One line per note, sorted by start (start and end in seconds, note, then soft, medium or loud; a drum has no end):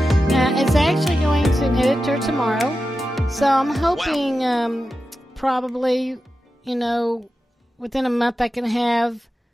0.00 0.45 D#2 medium
0.00 1.53 D#3 medium
0.00 0.27 G3 medium
0.00 0.28 C4 medium
0.00 0.67 C4 soft
0.00 0.29 D#4 medium
0.00 0.10 F4 medium
0.00 0.30 F4 medium
0.00 1.41 G4 medium
0.00 1.46 A#4 medium
0.00 1.42 D#5 medium
0.00 4.10 G5 medium
0.00 1.42 C6 medium
0.10 1.53 G4 medium
0.10 kick medium
0.27 1.21 G3 medium
0.27 1.06 A#3 medium
0.27 1.22 C4 medium
0.27 1.22 D#4 medium
0.27 1.23 F4 medium
0.27 closed hi-hat medium
0.32 1.23 G4 medium
0.68 0.85 F2 medium
0.68 1.53 C4 medium
0.68 kick medium
0.68 closed hi-hat medium
0.88 1.08 D#3 loud
1.07 1.42 D#2 loud
1.07 2.22 A#3 medium
1.07 finger snap loud
1.07 closed hi-hat medium
1.43 1.80 A#1 medium
1.43 1.83 A#2 medium
1.43 2.67 A#3 medium
1.43 2.68 C4 medium
1.43 2.69 D4 medium
1.43 2.69 F4 medium
1.43 4.12 A4 medium
1.43 4.88 F5 medium
1.43 4.11 D6 medium
1.43 kick loud
1.43 closed hi-hat medium
1.47 2.70 A4 loud
1.83 4.22 A#2 medium
1.83 2.98 F4 medium
1.83 closed hi-hat medium
2.22 3.36 A3 medium
2.22 closed hi-hat medium
2.60 3.75 D4 medium
2.60 finger snap loud
2.60 closed hi-hat medium
2.99 4.22 F4 medium
2.99 closed hi-hat soft
3.18 kick medium
3.37 4.22 A3 medium
3.37 3.55 G5 medium
3.37 closed hi-hat medium
3.56 3.75 F5 medium
3.75 4.22 D4 medium
3.75 3.94 D5 medium
3.75 kick medium
3.75 closed hi-hat medium
3.94 4.31 A#4 medium
4.11 4.91 D#3 medium
4.11 4.44 A#3 medium
4.11 4.44 C#4 medium
4.11 4.45 D#4 medium
4.11 4.45 F4 medium
4.11 4.90 G4 medium
4.11 4.90 C#6 medium
4.11 4.90 D#6 medium
4.11 finger snap loud
4.11 closed hi-hat medium
4.15 4.46 G4 loud
4.50 4.82 A#3 medium
4.50 4.83 C#4 medium
4.50 4.99 C#4 medium
4.50 4.83 D#4 medium
4.50 4.84 F4 medium
4.50 closed hi-hat medium
4.54 4.84 A#4 medium
4.88 8.41 D3 medium
4.88 6.13 A#3 medium
4.88 7.96 A#3 medium
4.88 6.14 C4 medium
4.88 6.14 D4 medium
4.88 6.15 F#4 medium
4.88 6.06 A#4 medium
4.88 7.96 F#5 medium
4.88 7.96 C6 medium
4.88 7.96 D6 medium
4.88 kick loud
4.92 6.15 A4 medium
5.30 6.45 C4 medium
5.68 6.83 F#4 medium
5.68 finger snap loud
6.07 8.57 A#4 medium
6.25 kick medium
6.43 7.36 A#3 medium
6.43 7.37 C4 medium
6.43 7.22 C4 medium
6.43 7.38 D4 medium
6.43 7.38 F#4 medium
6.47 7.39 A4 medium
6.83 7.60 F#4 medium
6.83 7.01 A5 medium
6.83 kick medium
7.02 7.20 G5 medium
7.22 8.57 C4 medium
7.22 7.40 F#5 medium
7.22 finger snap loud
7.41 7.95 D5 medium
7.58 7.90 A#3 medium
7.58 7.90 C4 medium
7.58 7.91 D4 medium
7.58 8.57 F#4 medium
7.58 7.92 F#4 medium
7.58 kick medium
7.62 7.92 A4 medium